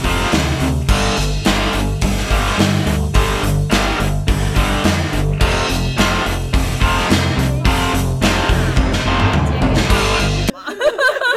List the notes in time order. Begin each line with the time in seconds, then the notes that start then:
0.04 F1 F2 C3 F3, kick, open hi-hat
0.20 snare
0.32 D2 F2 C3, snare, open hi-hat
0.60 D2 F2 C3, open hi-hat
0.88 G1 G2 D3 G3, kick, crash
1.17 G1 G2 D3, open hi-hat
1.45 G1 G2 D3 G3, snare, open hi-hat
1.73 G1 G2 D3, open hi-hat
2.01 G1 G2 D3, kick, open hi-hat
2.17 snare
2.30 G1 G2 D3 G3, kick, open hi-hat
2.46 snare
2.58 G2 D3, snare, open hi-hat
2.86 D2 G2 D3, open hi-hat
3.14 G1 G2 D3 G3, kick, open hi-hat
3.43 G1 G2 D3, open hi-hat
3.70 G1 G2 D3 G3, snare, open hi-hat
3.98 G1 G2 D3, open hi-hat
4.27 G1 G2 D3, kick, open hi-hat
4.55 G1 G2 D3 G3, kick, open hi-hat
4.84 F2 G2 D3, snare, open hi-hat
5.12 G1 G2 D3, open hi-hat
5.40 F1 F2 C3 F3, kick, crash
5.68 F1 F2 C3, open hi-hat
5.96 F1 F2 C3 F3, snare, open hi-hat
6.24 F1 F2 C3, open hi-hat
6.53 F1 F2 C3, kick, open hi-hat
6.80 F1 F2 C3 F3, kick, open hi-hat
6.98 snare
7.09 F2 C3, snare, open hi-hat
7.36 C2 F2 C3, open hi-hat
7.65 F1 F2 C3 F3, kick, open hi-hat
7.93 F1 F2 C3, open hi-hat
8.21 F1 F2 C3 F3, snare, open hi-hat
8.49 F1 F2 C3, kick, open hi-hat
8.76 F1 F2 C3, kick, high tom
8.92 snare
9.05 F1 F2 C3 F3
9.20 mid tom
9.33 D2 F2 C3, mid tom
9.61 F#1 F2 C3, floor tom
9.77 snare
9.89 G1 G2 D3 G3, kick, crash
10.18 G1 G2 D3, crash